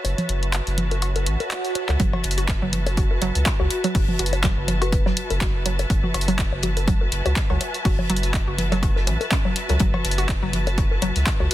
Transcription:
Already playing: F#4 B4 C#5 E5 A5
0.05 F#1, closed hi-hat, high bongo
0.18 closed hi-hat, low conga
0.29 F#1, closed hi-hat
0.43 closed hi-hat
0.53 clap, closed hi-hat
0.67 F#1, closed hi-hat
0.78 closed hi-hat, low conga
0.91 closed hi-hat, low bongo
1.02 closed hi-hat, cowbell, swell
1.16 closed hi-hat, low bongo
1.26 A1, closed hi-hat
1.40 closed hi-hat, low bongo
1.51 clap, closed hi-hat
1.65 closed hi-hat
1.75 closed hi-hat, high bongo
1.89 C#2, clap, closed hi-hat, high bongo, low bongo
1.99 F#1 F#3 B4, kick, closed hi-hat
2.13 cowbell, high bongo, low conga
2.23 F#1, closed hi-hat
2.31 closed hi-hat
2.38 F#4, closed hi-hat
2.48 kick, snare, clap, closed hi-hat, high bongo
2.62 F#1 F#3
2.73 closed hi-hat, low conga
2.87 closed hi-hat, high bongo, low bongo
2.97 F#4, kick, closed hi-hat
3.11 low bongo
3.21 F#1 F#3, closed hi-hat, high bongo
3.35 C#2, closed hi-hat
3.46 kick, snare, clap, closed hi-hat, cowbell
3.60 C#2 F#4, high bongo, low bongo
3.71 F#4, closed hi-hat
3.84 F#3 F#4, closed hi-hat
3.95 F#1, kick, closed hi-hat, open hi-hat, high bongo
4.08 low conga
4.19 F#1 F#4, closed hi-hat
4.26 closed hi-hat
4.33 closed hi-hat, high bongo
4.44 F#3, kick, snare, clap, closed hi-hat
4.57 F#1
4.68 closed hi-hat, high bongo, low conga
4.82 F#4 B4, closed hi-hat, cowbell, low bongo
4.92 B4, kick, closed hi-hat
5.06 F#3, snare, high bongo
5.17 closed hi-hat
5.30 F#1, closed hi-hat, low bongo
5.41 F#4, kick, snare, clap, closed hi-hat, high bongo
5.65 F#3, closed hi-hat
5.79 closed hi-hat, high bongo, low bongo
5.90 F#1, kick, closed hi-hat
6.04 F#4, low conga
6.14 F#1, closed hi-hat, cowbell, high bongo
6.21 closed hi-hat
6.28 F#3, closed hi-hat
6.39 kick, snare, clap, closed hi-hat
6.52 F#1, high bongo
6.62 F#4, closed hi-hat, low conga
6.77 closed hi-hat, low bongo
6.87 F#3, kick, closed hi-hat, high bongo
7.01 low bongo
7.12 F#1, closed hi-hat
7.26 C#2 F#4, closed hi-hat, high bongo
7.36 kick, snare, clap, closed hi-hat
7.50 C#2 F#3, cowbell, low bongo
7.61 closed hi-hat, high bongo
7.74 closed hi-hat
7.85 F#1 F#4, kick, closed hi-hat, open hi-hat
7.99 high bongo, low conga
8.09 F#1 F#3, closed hi-hat
8.16 closed hi-hat
8.23 closed hi-hat
8.34 kick, snare, clap, closed hi-hat, high bongo
8.48 F#1 F#4
8.58 closed hi-hat, low conga
8.72 F#3, closed hi-hat, high bongo, low bongo
8.83 kick, closed hi-hat, cowbell
8.96 snare, low bongo
9.07 A1 E3, closed hi-hat, high bongo
9.21 closed hi-hat, low bongo
9.31 C#4, kick, snare, clap, closed hi-hat
9.45 F#3, high bongo
9.56 closed hi-hat
9.69 C#2 F#3, closed hi-hat, low bongo
9.79 F#1 F#3, kick, closed hi-hat
9.94 cowbell, high bongo, low conga
10.05 F#1, closed hi-hat
10.11 closed hi-hat
10.18 F#4, closed hi-hat
10.28 kick, snare, clap, closed hi-hat, high bongo
10.43 F#1 F#3
10.53 closed hi-hat, low conga
10.67 closed hi-hat, high bongo, low bongo
10.78 F#4, kick, closed hi-hat
10.91 low bongo
11.02 F#1 F#3, closed hi-hat, high bongo
11.16 C#2, closed hi-hat
11.26 kick, snare, clap, closed hi-hat, cowbell
11.40 C#2 F#4, high bongo, low bongo

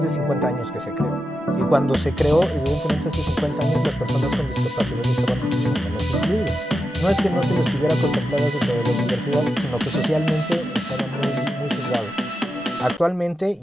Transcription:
Already playing: D3 F#3 A3 B3 D4 E4 E5
0.41 D3 F#3 A3 B3 D4
0.99 D3 F#3 A3 B3 D4
1.47 D3 F#3 A3 B3 D4
1.60 D3 F#3 A3 B3 D4
1.94 E2 B4 B5, kick, snare, shaker
2.18 E1, open hi-hat, shaker
2.32 E2 D3 E3 G3 B3 D4 E5, shaker
2.42 E2, kick, snare, shaker
2.66 E1, open hi-hat, shaker
2.80 shaker
2.90 E2 D3 E3 G3 B3 D4, kick, snare, shaker
3.13 E1, open hi-hat, shaker
3.27 E1, shaker
3.37 E2 D3 E3 G3 B3 D4, kick, snare, shaker
3.50 D3 F#3 A3 B3 D4
3.61 B2 E5, open hi-hat, shaker
3.75 B2, shaker
3.85 B1, kick, snare, shaker
3.99 B2
4.09 B2, open hi-hat, shaker
4.22 B1 D3 F#3 A3 B3 D4, shaker
4.32 B1, kick, snare, shaker
4.56 B2, open hi-hat, shaker
4.70 shaker
4.80 B1 D3 F#3 A3 B3 D4, kick, snare, shaker
4.94 B2
5.04 B2, open hi-hat, shaker
5.17 B2, shaker
5.27 B1 D3 F#3 A3 B3 D4, kick, snare, shaker
5.41 D3 F#3 A3 B3 D4
5.51 B2, open hi-hat, shaker
5.65 B2, shaker
5.75 E2, kick, snare, shaker
5.99 E1, open hi-hat, shaker
6.13 E2 D3 E3 G3 B3 D4 E5, shaker
6.23 E2, kick, snare, shaker
6.47 E1, open hi-hat, shaker
6.61 shaker
6.71 E2 D3 E3 G3 B3 D4, kick, snare, shaker
6.95 E1, open hi-hat, shaker
7.08 E1 G5, shaker
7.18 E2 D3 E3 G3 B3 D4, kick, snare, shaker
7.31 D3 F#3 A3 B3 D4
7.42 B2, open hi-hat, shaker
7.56 B2, shaker
7.66 B1, kick, snare, shaker
7.80 B2
7.90 B2, open hi-hat, shaker
8.03 B1 D3 F#3 A3 B3 D4, shaker
8.14 B1, kick, snare, shaker
8.38 B2, open hi-hat, shaker
8.51 shaker
8.61 B1 D3 F#3 A3 B3 D4, kick, snare, shaker
8.75 B2
8.85 B2 D3 F#3 A3 B3 D4, open hi-hat, shaker
8.99 B2, shaker
9.09 B1, kick, snare, shaker
9.32 B2 D3 F#3 A3 B3 D4, open hi-hat, shaker
9.46 B2, shaker
9.56 E2 E5 E6, kick, snare, shaker
9.81 E1, snare, open hi-hat, shaker
9.93 E2 D3 E3 G3 B3 D4 E5, shaker
10.04 E2, kick, snare, shaker
10.28 E1, snare, open hi-hat, shaker
10.41 shaker
10.51 E2 D3 E3 G3 B3 D4, kick, snare, shaker
10.76 E1, snare, open hi-hat, shaker
10.89 E1, shaker
10.99 E2 D3 E3 G3 B3 D4, kick, snare, shaker
11.12 D3 F#3 A3 B3 D4
11.23 B2 E5, snare, open hi-hat, shaker
11.37 B2, shaker
11.47 B1, kick, snare, shaker
11.61 B2
11.71 B2, snare, open hi-hat, shaker
11.84 B1 D3 F#3 A3 B3 D4, shaker
11.94 B1, kick, snare, shaker
12.18 B2, snare, open hi-hat, shaker
12.32 shaker
12.42 B1 D3 F#3 A3 B3 D4, kick, snare, shaker
12.56 B2
12.66 B2, snare, open hi-hat, shaker
12.79 B2, shaker
12.89 B1 D3 F#3 A3 B3 D4, kick, snare, shaker

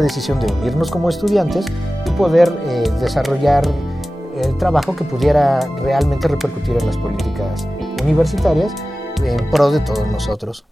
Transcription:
Already playing: G3 B3 C4 E4 G4 A4 B4 E5 G5 A5 B5
0.09 G5, finger snap, closed hi-hat
0.31 G1
0.35 E5
0.47 E1 G3 B3 D4 E4 B4 D5 G5, kick, closed hi-hat
0.62 E5
0.88 closed hi-hat
1.28 closed hi-hat
1.48 G3 B3 D4 E4 D5, muted fingered electric bass stroke
1.67 G1, finger snap, closed hi-hat
2.05 B1 F3 B3 D4 E4 B4, kick, closed hi-hat
2.12 G3
2.46 closed hi-hat
2.67 D5 G5
2.85 A1 B4 E5, kick, closed hi-hat
3.07 cross-stick
3.25 A4 D5, finger snap, closed hi-hat
3.46 G1 E4 B4
3.63 F3 C4 D4 E4 A4 E5 C6, kick, closed hi-hat
4.04 closed hi-hat
4.43 F1, closed hi-hat
4.83 finger snap, closed hi-hat
5.21 F3 C4 D4 E4 A4, kick, closed hi-hat
5.61 closed hi-hat
5.83 muted fingered electric bass stroke
6.01 F1, kick, closed hi-hat
6.23 cross-stick
6.41 finger snap, closed hi-hat
6.62 G1
6.79 G#1 F3 C4 D4 E4 A4, closed hi-hat
7.18 G1 G3 B3 E4 F4 A4 G5 B5, kick, closed hi-hat
7.59 closed hi-hat
7.79 G3 B3 E4 F4 A4, muted fingered electric bass stroke
7.98 B1, finger snap, closed hi-hat
8.36 A1 G3 B3 E4 F4 B4, kick, closed hi-hat
8.77 closed hi-hat
9.17 G1, kick, closed hi-hat
9.39 cross-stick
9.56 finger snap, closed hi-hat
9.78 B1
9.96 A#1, closed hi-hat

